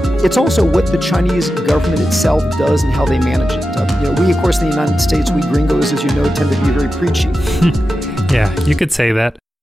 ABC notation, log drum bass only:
X:1
M:4/4
L:1/16
Q:"Swing 16ths" 1/4=109
K:Ebdor
V:1 name="Log drum bass" clef=bass
z3 E,,3 E,4 z2 E,,2 F,,2 | F,,3 F,,3 E,,2 F,,3 G,,3 F,,2 | z3 F,,3 F,4 z2 F,,2 G,,2 | E,,3 E,,3 D,,2 E,,3 G,,3 E,,2 |]